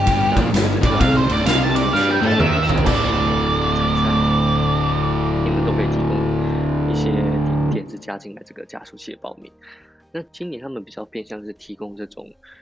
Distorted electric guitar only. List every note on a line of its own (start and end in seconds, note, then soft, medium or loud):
0.06 0.35 G2 loud
0.35 0.51 A#2 medium
0.51 0.75 G2 medium
0.81 0.98 G2 loud
0.99 1.27 C3 loud
1.27 1.45 D2 loud
1.45 1.92 C3 loud
1.93 2.21 G3 loud
2.21 2.38 A3 loud
2.39 2.85 D#3 medium
2.84 7.69 D2 medium
2.84 7.72 A2 loud
2.88 7.73 D3 loud